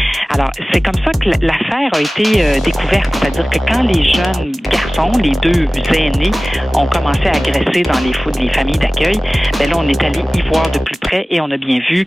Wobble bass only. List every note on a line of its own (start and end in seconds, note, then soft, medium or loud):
2.34 2.92 F1 loud
2.94 3.32 F1 loud
3.34 3.72 C2 medium
3.74 4.03 C2 medium
4.05 4.43 C2 loud
4.65 4.83 F#1 loud
4.85 5.43 F1 loud
5.45 5.52 F1 medium
5.54 6.12 F1 loud
6.14 6.52 F1 loud
6.54 6.92 C2 loud
6.94 7.23 C2 loud
7.25 7.63 C2 loud
7.85 8.03 C2 loud
8.05 8.23 F1 loud
8.25 8.72 F1 loud
8.74 9.32 F1 loud
9.34 9.72 F1 loud
9.74 10.12 C2 medium
10.14 10.43 C2 medium
10.45 10.83 C2 loud
11.05 11.09 F#1 loud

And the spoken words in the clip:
Alors, c'est comme ça que l'affaire a été découverte. C'est-à-dire que quand les jeunes garçons, les deux aînés, ont commencé à agresser dans les, les familles d'accueil, ben là, on est allé y voir de plus près et on a bien vu